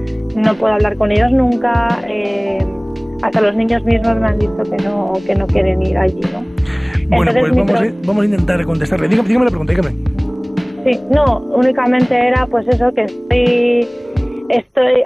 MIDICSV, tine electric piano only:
0, 0, Header, 1, 2, 480
1, 0, Start_track
1, 0, Tempo, 722892
1, 1727, Time_signature, 4, 2, 24, 8
1, 9674, End_track
2, 0, Start_track
2, 0, Title_t, "Tine electric piano"
2, 0, Program_c, 0, 4
2, 0, Control_c, 0, 64, 127
2, 0, Note_on_c, 0, 57, 76
2, 0, Note_on_c, 0, 60, 82
2, 0, Note_on_c, 0, 64, 80
2, 0, Note_on_c, 0, 67, 79
2, 0, Note_on_c, 0, 71, 85
2, 578, Note_off_c, 0, 57, 0
2, 585, Note_off_c, 0, 60, 0
2, 590, Note_off_c, 0, 64, 0
2, 597, Note_off_c, 0, 67, 0
2, 602, Note_off_c, 0, 71, 0
2, 986, Note_on_c, 0, 57, 83
2, 995, Note_on_c, 0, 60, 78
2, 1009, Note_on_c, 0, 64, 74
2, 1020, Note_on_c, 0, 67, 73
2, 1033, Note_on_c, 0, 71, 78
2, 1075, Note_off_c, 0, 71, 0
2, 1076, Note_on_c, 0, 72, 97
2, 1250, Note_on_c, 0, 74, 66
2, 1254, Note_on_c, 0, 71, 54
2, 1282, Note_off_c, 0, 72, 0
2, 1394, Note_off_c, 0, 74, 0
2, 1396, Note_off_c, 0, 71, 0
2, 1400, Note_on_c, 0, 76, 66
2, 1405, Note_on_c, 0, 72, 59
2, 1483, Note_off_c, 0, 76, 0
2, 1485, Note_off_c, 0, 72, 0
2, 1486, Note_on_c, 0, 79, 73
2, 1492, Note_on_c, 0, 76, 60
2, 1601, Note_off_c, 0, 57, 0
2, 1606, Note_off_c, 0, 60, 0
2, 1613, Note_off_c, 0, 64, 0
2, 1618, Note_off_c, 0, 67, 0
2, 1632, Note_off_c, 0, 79, 0
2, 1635, Note_off_c, 0, 76, 0
2, 1636, Note_on_c, 0, 81, 66
2, 1699, Note_on_c, 0, 58, 84
2, 1714, Note_on_c, 0, 62, 78
2, 1724, Note_on_c, 0, 64, 74
2, 1736, Control_c, 0, 64, 0
2, 1736, Note_on_c, 0, 67, 78
2, 1748, Note_on_c, 0, 70, 90
2, 1866, Note_off_c, 0, 81, 0
2, 1869, Control_c, 0, 64, 127
2, 2497, Note_off_c, 0, 58, 0
2, 2504, Note_off_c, 0, 62, 0
2, 2509, Note_off_c, 0, 64, 0
2, 2515, Note_off_c, 0, 67, 0
2, 2522, Note_off_c, 0, 70, 0
2, 2662, Note_on_c, 0, 55, 94
2, 2674, Note_on_c, 0, 61, 78
2, 2689, Note_on_c, 0, 64, 85
2, 2696, Control_c, 0, 64, 0
2, 2700, Note_on_c, 0, 65, 88
2, 2712, Note_on_c, 0, 69, 107
2, 2823, Control_c, 0, 64, 127
2, 2880, Note_off_c, 0, 55, 0
2, 2886, Note_off_c, 0, 61, 0
2, 2894, Note_off_c, 0, 64, 0
2, 2899, Note_off_c, 0, 65, 0
2, 2905, Note_off_c, 0, 69, 0
2, 2906, Note_on_c, 0, 55, 81
2, 2921, Note_on_c, 0, 61, 81
2, 2932, Note_on_c, 0, 64, 78
2, 2943, Note_on_c, 0, 53, 79
2, 2956, Note_on_c, 0, 69, 96
2, 3521, Note_off_c, 0, 55, 0
2, 3528, Note_off_c, 0, 61, 0
2, 3534, Note_off_c, 0, 64, 0
2, 3540, Note_off_c, 0, 53, 0
2, 3546, Note_off_c, 0, 69, 0
2, 3625, Note_on_c, 0, 52, 73
2, 3637, Note_on_c, 0, 60, 73
2, 3649, Note_on_c, 0, 62, 81
2, 3657, Control_c, 0, 64, 0
2, 3660, Note_on_c, 0, 64, 79
2, 3667, Note_on_c, 0, 53, 84
2, 3673, Note_on_c, 0, 69, 97
2, 3691, Note_off_c, 0, 52, 0
2, 3792, Control_c, 0, 64, 127
2, 4426, Note_off_c, 0, 60, 0
2, 4432, Note_off_c, 0, 62, 0
2, 4438, Note_off_c, 0, 64, 0
2, 4441, Note_off_c, 0, 53, 0
2, 4444, Note_off_c, 0, 69, 0
2, 4823, Note_on_c, 0, 53, 83
2, 4834, Note_on_c, 0, 60, 75
2, 4848, Note_on_c, 0, 62, 78
2, 4859, Note_on_c, 0, 64, 81
2, 4872, Note_on_c, 0, 72, 96
2, 5440, Note_off_c, 0, 53, 0
2, 5445, Note_off_c, 0, 60, 0
2, 5452, Note_off_c, 0, 62, 0
2, 5458, Note_off_c, 0, 64, 0
2, 5464, Note_off_c, 0, 72, 0
2, 5545, Note_on_c, 0, 55, 91
2, 5556, Note_on_c, 0, 60, 74
2, 5568, Note_on_c, 0, 62, 82
2, 5574, Control_c, 0, 64, 0
2, 5581, Note_on_c, 0, 63, 73
2, 5592, Note_on_c, 0, 68, 77
2, 5635, Note_off_c, 0, 68, 0
2, 5635, Note_on_c, 0, 69, 95
2, 5671, Control_c, 0, 64, 127
2, 6340, Note_off_c, 0, 55, 0
2, 6346, Note_off_c, 0, 60, 0
2, 6352, Note_off_c, 0, 62, 0
2, 6358, Note_off_c, 0, 63, 0
2, 6385, Note_off_c, 0, 69, 0
2, 6741, Note_on_c, 0, 55, 87
2, 6754, Note_on_c, 0, 60, 79
2, 6764, Note_on_c, 0, 62, 79
2, 6778, Note_on_c, 0, 63, 82
2, 6789, Note_on_c, 0, 68, 74
2, 6832, Note_on_c, 0, 69, 89
2, 6833, Note_off_c, 0, 68, 0
2, 7157, Note_on_c, 0, 77, 61
2, 7164, Note_on_c, 0, 74, 51
2, 7241, Note_off_c, 0, 77, 0
2, 7245, Note_off_c, 0, 74, 0
2, 7247, Note_on_c, 0, 75, 71
2, 7250, Note_on_c, 0, 72, 64
2, 7358, Note_off_c, 0, 55, 0
2, 7365, Note_off_c, 0, 60, 0
2, 7370, Note_off_c, 0, 62, 0
2, 7377, Note_off_c, 0, 63, 0
2, 7393, Note_off_c, 0, 75, 0
2, 7394, Note_off_c, 0, 72, 0
2, 7401, Note_on_c, 0, 74, 68
2, 7404, Note_off_c, 0, 69, 0
2, 7462, Note_on_c, 0, 58, 82
2, 7474, Note_on_c, 0, 60, 74
2, 7487, Note_on_c, 0, 62, 80
2, 7497, Control_c, 0, 64, 0
2, 7498, Note_on_c, 0, 65, 77
2, 7513, Note_on_c, 0, 69, 92
2, 7599, Control_c, 0, 64, 127
2, 7629, Note_off_c, 0, 74, 0
2, 8258, Note_off_c, 0, 58, 0
2, 8264, Note_off_c, 0, 60, 0
2, 8271, Note_off_c, 0, 62, 0
2, 8276, Note_off_c, 0, 65, 0
2, 8284, Note_off_c, 0, 69, 0
2, 8690, Note_on_c, 0, 69, 68
2, 8695, Note_on_c, 0, 65, 54
2, 8917, Note_off_c, 0, 69, 0
2, 8919, Note_off_c, 0, 65, 0
2, 8926, Note_on_c, 0, 72, 72
2, 8930, Note_on_c, 0, 69, 64
2, 9072, Note_off_c, 0, 72, 0
2, 9074, Note_off_c, 0, 69, 0
2, 9084, Note_on_c, 0, 74, 65
2, 9087, Note_on_c, 0, 70, 56
2, 9165, Note_off_c, 0, 74, 0
2, 9166, Note_off_c, 0, 70, 0
2, 9172, Note_on_c, 0, 72, 64
2, 9176, Note_on_c, 0, 69, 62
2, 9315, Note_off_c, 0, 72, 0
2, 9317, Note_off_c, 0, 69, 0
2, 9324, Note_on_c, 0, 70, 69
2, 9330, Note_on_c, 0, 67, 55
2, 9384, Note_on_c, 0, 59, 86
2, 9395, Note_on_c, 0, 61, 79
2, 9408, Note_on_c, 0, 62, 77
2, 9416, Control_c, 0, 64, 0
2, 9420, Note_on_c, 0, 66, 80
2, 9433, Note_on_c, 0, 69, 89
2, 9535, Control_c, 0, 64, 127
2, 9550, Note_off_c, 0, 70, 0
2, 9553, Note_off_c, 0, 67, 0
2, 9674, Note_off_c, 0, 59, 0
2, 9674, Note_off_c, 0, 61, 0
2, 9674, Note_off_c, 0, 62, 0
2, 9674, Note_off_c, 0, 66, 0
2, 9674, Note_off_c, 0, 69, 0
2, 9674, End_track
0, 0, End_of_file